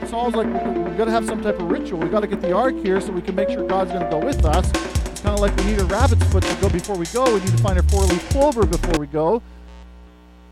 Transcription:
Already playing: A3 A4
0.02 closed hi-hat, high bongo
0.13 A#4, closed hi-hat
0.23 A#3, closed hi-hat
0.34 closed hi-hat, high bongo
0.44 A#3, closed hi-hat, high bongo
0.48 high bongo
0.51 closed hi-hat, high bongo
0.55 F5, high bongo
0.58 high bongo
0.62 A#3, closed hi-hat, high bongo
0.65 high bongo
0.76 F4, closed hi-hat
0.86 closed hi-hat, high bongo
0.93 closed hi-hat
0.97 closed hi-hat
1.00 closed hi-hat
1.07 F4, closed hi-hat
1.18 A3, closed hi-hat
1.28 closed hi-hat, high bongo
1.33 closed hi-hat
1.39 A3, closed hi-hat
1.44 closed hi-hat
1.49 C5, closed hi-hat
1.60 A3, closed hi-hat
1.70 D4, closed hi-hat, high bongo
1.81 closed hi-hat
1.91 closed hi-hat
2.02 F4, closed hi-hat, high bongo
2.12 A3, closed hi-hat
2.23 closed hi-hat
2.33 A3, closed hi-hat, high bongo
2.44 C5, closed hi-hat
2.46 closed hi-hat
2.49 closed hi-hat
2.51 A3, closed hi-hat
2.54 closed hi-hat
2.57 closed hi-hat
2.59 closed hi-hat
2.62 closed hi-hat
2.65 E4, closed hi-hat
2.70 closed hi-hat
2.86 closed hi-hat
2.96 F#4, closed hi-hat, high bongo
3.07 A3, closed hi-hat
3.17 closed hi-hat
3.28 A3, closed hi-hat
3.38 C#5, closed hi-hat, high bongo
3.49 B3, closed hi-hat
3.59 F4, closed hi-hat
3.69 closed hi-hat, high bongo
3.72 closed hi-hat
3.75 closed hi-hat
3.77 closed hi-hat
3.80 closed hi-hat, high bongo
3.90 F5, closed hi-hat
4.01 D5, high bongo
4.11 D5, closed hi-hat
4.22 F4, closed hi-hat, high bongo
4.32 C2, kick, closed hi-hat
4.39 kick, closed hi-hat
4.46 kick
4.53 closed hi-hat, high bongo
4.64 C2, kick, closed hi-hat
4.74 snare, closed hi-hat
4.85 closed hi-hat, high bongo
4.90 closed hi-hat
4.95 kick, closed hi-hat
5.01 closed hi-hat
5.06 closed hi-hat, high bongo
5.16 closed hi-hat
5.27 kick, closed hi-hat, high bongo
5.37 G1, closed hi-hat
5.48 closed hi-hat, high bongo
5.58 snare, closed hi-hat
5.69 closed hi-hat
5.79 C2, kick, closed hi-hat
5.90 open hi-hat, high bongo
5.92 open hi-hat
5.95 open hi-hat
5.97 closed hi-hat, open hi-hat
6.00 F2, kick, open hi-hat
6.03 open hi-hat
6.05 open hi-hat
6.08 closed hi-hat, open hi-hat
6.21 open hi-hat, high bongo
6.32 F2, kick, closed hi-hat
6.42 snare, closed hi-hat
6.45 snare
6.47 snare
6.50 snare, closed hi-hat, high bongo
6.63 kick, closed hi-hat
6.67 kick
6.70 kick, high bongo
6.79 closed hi-hat
6.84 closed hi-hat
6.95 closed hi-hat
7.05 open hi-hat
7.16 closed hi-hat
7.26 snare, closed hi-hat
7.37 closed hi-hat
7.47 A#2, closed hi-hat
7.58 closed hi-hat
7.68 D2, kick, closed hi-hat
7.78 closed hi-hat
7.89 closed hi-hat
7.92 closed hi-hat
7.94 closed hi-hat
7.97 D2, closed hi-hat
8.00 closed hi-hat
8.02 closed hi-hat
8.05 closed hi-hat
8.07 snare, closed hi-hat
8.20 closed hi-hat
8.31 kick, closed hi-hat
8.41 closed hi-hat, high bongo
8.52 closed hi-hat
8.62 kick, closed hi-hat, high bongo
8.73 D1, closed hi-hat
8.83 closed hi-hat, high bongo
8.90 snare, high bongo

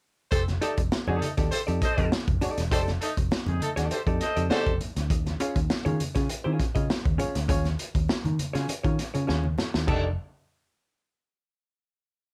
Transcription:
0.31 F1 G4 A4 C5, kick, closed hi-hat
0.48 snare, closed hi-hat, high conga
0.61 A3 D#4 G4 A4 D5, closed hi-hat
0.78 F1, kick, closed hi-hat
0.92 muted picked electric bass stroke, snare, muted conga
1.07 F2 C4 D#4 G4 G#4 A4 D5, high conga, low conga
1.21 A3 D#4 A4, closed hi-hat, muted conga, high conga
1.37 D#2 D#4 G4 A4 D5, kick, snare, closed hi-hat
1.51 G4 A4 C5, muted picked electric bass stroke, closed hi-hat
1.67 F2 D#4 G4 A4 D5, closed hi-hat
1.82 A4 C5 D#5, kick, snare, closed hi-hat
1.97 F2 D#4 G4 A4 D#5, kick, closed hi-hat, high conga
2.12 muted picked electric bass stroke, snare
2.28 F1, kick, closed hi-hat, high conga
2.41 D#4 G4 A4 D5, closed hi-hat, muted conga, low conga
2.58 E1, snare, closed hi-hat
2.71 F1 D#4 G4 A4 C5 D5, kick, closed hi-hat
2.87 snare, closed hi-hat, high conga
3.01 A3 D#4 A4, closed hi-hat
3.17 F1, kick, closed hi-hat
3.31 muted picked electric bass stroke, snare, muted conga
3.46 F2 C4 D#4 G#4, closed hi-hat, high conga, low conga
3.61 A3 D#4 A4, closed hi-hat, muted conga, high conga
3.76 D#2 D#4 G4 A4 D5, snare, closed hi-hat
3.90 G4 A4 C5, muted picked electric bass stroke, closed hi-hat, muted conga
4.07 F2 D#4 G4 A4 D5, kick, closed hi-hat
4.21 A4 C5 D#5, snare, closed hi-hat, muted conga
4.36 F2 D#4 G4 A4 D5, closed hi-hat, high conga
4.50 D#4 G4 A4 C5 D5, muted picked electric bass stroke, snare
4.66 F1, kick, closed hi-hat, high conga
4.81 closed hi-hat, muted conga, low conga
4.96 D2, snare, closed hi-hat
5.10 D#2, kick, closed hi-hat, muted conga
5.26 snare, closed hi-hat, high conga
5.40 C#4 F4 G#4 C#5, closed hi-hat, muted conga
5.56 D#2, kick, closed hi-hat
5.70 muted picked electric bass stroke, snare, muted conga
5.85 D#3 C#4 F4 G#4 C#5, closed hi-hat, high conga, low conga
6.00 closed hi-hat, muted conga, high conga
6.15 C#3 C#4 F4 G#4 C#5, kick, snare, closed hi-hat
6.29 muted picked electric bass stroke, closed hi-hat, muted conga
6.44 D#3 C#4 F4 G#4 C#5
6.60 kick, snare, closed hi-hat, muted conga
6.75 C#3 C#4 F4 G#4 D#5, kick, closed hi-hat, high conga
6.90 muted picked electric bass stroke, snare, muted conga
7.05 D#2, kick, closed hi-hat, high conga
7.18 C#4 F4 G#4 C#5, closed hi-hat, low conga
7.35 D2, snare, closed hi-hat
7.48 D#2 C#4 F4 G#4 C#5, kick, closed hi-hat, low conga
7.64 snare, closed hi-hat, high conga
7.79 closed hi-hat, muted conga
7.95 D#2, kick, closed hi-hat
8.09 muted picked electric bass stroke, snare, muted conga
8.25 D#3, closed hi-hat, high conga, low conga
8.39 closed hi-hat, muted conga, high conga
8.53 C#3 C#4 F4 G#4 C#5, snare, closed hi-hat
8.68 muted picked electric bass stroke, closed hi-hat, muted conga
8.83 D#3 C#4 F4 G#4 C#5, kick, closed hi-hat
8.99 snare, closed hi-hat
9.14 C#3 C#4 F4 G#4 C#5, closed hi-hat, high conga
9.27 D#2 C#4 F4 G#4 C#5, snare, muted conga
9.44 high conga
9.58 snare, muted conga, low conga
9.74 D#2, snare
9.87 F1 D#3 D4 D#4 G4 A4 D5, kick, crash, high conga

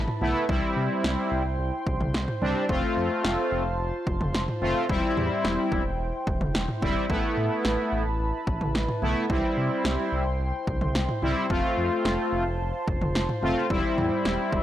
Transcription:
Already playing: E4 B4 A5 B5
0.08 mid tom
0.21 B1 A3 B3 E4, mid tom
0.49 C2 G3 C4 E4 C5 G5 C6, kick
0.77 C3
1.04 C2, snare
1.32 C2
1.45 C2
1.59 C2
1.87 C2, kick
2.00 C2, mid tom
2.14 C2, snare
2.28 mid tom
2.42 C2 G3 C4 D4, mid tom
2.69 F1 A3 C4 F4 A5 C6, kick
2.97 F2
3.24 F1, snare
3.52 F1
3.66 F1
3.79 F1
4.07 F1, kick
4.21 F1, mid tom
4.34 F1, snare
4.48 mid tom
4.62 F1 A3 C4 F4, mid tom
4.89 E1 G3 C4 E4 G5, kick
5.17 E2, mid tom
5.44 E1, snare
5.72 E1, kick
5.86 E1
5.99 E1
6.27 E1, kick
6.41 E1, mid tom
6.55 E1, snare
6.68 mid tom
6.82 E1 G3 C4 E4, kick, mid tom
7.10 A1 A3 B3 E4 B4 A5 B5, kick
7.37 A2
7.65 A1, snare
7.92 A1
8.06 A1
8.20 A1
8.47 A1, kick
8.61 A1, mid tom
8.75 A1, snare
8.88 mid tom
9.02 B1 A3 B3 E4, mid tom
9.30 C2 G3 C4 E4 C5 G5 C6, kick
9.57 C3
9.85 C2, snare
10.12 C2
10.26 C2
10.40 C2
10.67 C2, kick
10.81 C2, mid tom
10.95 C2, snare
11.09 mid tom
11.22 C2 G3 C4 E4, mid tom
11.50 F1 A3 C4 F4 C5 A5, kick
11.78 F2
12.05 F1, snare
12.33 F1
12.46 F1
12.60 F1
12.88 F1, kick
13.01 F1, mid tom
13.15 F1, snare
13.29 mid tom
13.43 F1 A3 C4 F4, mid tom
13.70 E1 G3 C4 E4 G5, kick
13.98 E2, mid tom
14.25 E1, snare
14.53 E1, kick

